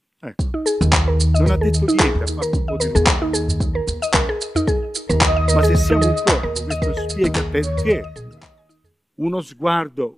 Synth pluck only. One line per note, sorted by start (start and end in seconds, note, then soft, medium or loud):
0.54 0.65 D#4 medium
0.66 1.06 G#4 medium
1.08 1.33 A#4 medium
1.34 1.46 D#5 medium
1.46 1.60 A#4 medium
1.61 1.72 G#4 medium
1.88 1.99 D#4 medium
2.00 2.40 G#4 medium
2.42 2.67 A#4 medium
2.68 2.79 D#5 medium
2.80 2.94 A#4 medium
2.95 3.06 G#4 medium
3.22 3.33 D#4 medium
3.33 3.74 G#4 medium
3.75 4.01 A#4 medium
4.02 4.13 D#5 loud
4.14 4.28 A#4 medium
4.29 4.40 G#4 loud
4.56 4.67 D#4 medium
4.67 5.08 G#4 medium
5.09 5.35 A#4 medium
5.36 5.48 D#5 loud
5.48 5.62 A#4 medium
5.63 5.74 G#4 medium
5.90 6.01 D#4 medium
6.01 6.42 G#4 medium
6.43 6.69 A#4 medium
6.70 6.81 D#5 loud
6.82 6.96 A#4 medium
6.97 7.08 G#4 loud
7.24 7.35 D#4 medium
7.35 7.76 G#4 medium
7.77 8.03 A#4 medium
8.04 8.15 D#5 medium
8.16 8.24 G#4 loud
8.31 8.42 D#6 medium
8.58 8.68 G#5 medium
8.69 8.84 D#4 medium
8.85 8.91 G#4 medium